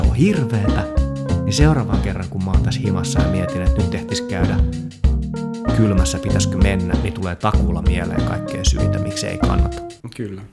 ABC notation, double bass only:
X:1
M:4/4
L:1/8
Q:"Swing 16ths" 1/4=96
K:Bbdor
V:1 name="Double bass" clef=bass
B,,,2 D,,2 F,,2 _C,,2 | B,,,2 D,,2 F,,2 G,,,2 | C,,2 B,,,2 G,,,2 D,,2 | C,,2 B,,,2 G,,,2 _C,,2 |]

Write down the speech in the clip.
on hirveetä, niin seuraavan kerran, kun mä oon tässä himassa ja mietin, että nyt tehtis käydä kylmässä, pitäisikö mennä, niin tulee takuulla mieleen kaikkea syitä, miksi ei kannata. Kyllä.